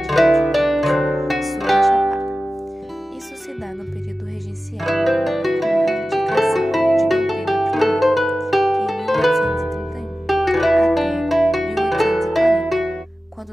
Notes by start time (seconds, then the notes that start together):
Already playing: G3 B3 F#4
0.09 D3 G3
0.16 B3 E4
0.54 D4
0.83 D3 F#3
0.89 C4
1.30 F#4
1.61 G2 G3
1.67 B3 G4
4.80 E3 G3
4.86 B3 E4
5.06 C4
5.26 D4
5.44 F#4
5.62 E4
5.88 F#4
6.12 G4
6.28 E3 A3
6.34 C4 A4
6.55 F#4
6.74 E4
7.11 F#4
7.29 A4
7.47 G4
7.73 D#3 A3
7.79 B3 A4
8.02 C5
8.17 B4
8.53 G4
8.89 A4
9.08 C5
9.14 D#3 A3
9.21 B3 B4
10.29 G4
10.47 F#4
10.54 E3 G3
10.60 B3 E4
10.97 D4
11.31 E4
11.54 F#4
11.77 G4
11.92 E3 F#3
11.98 B3 A4
12.36 E4
12.72 F#4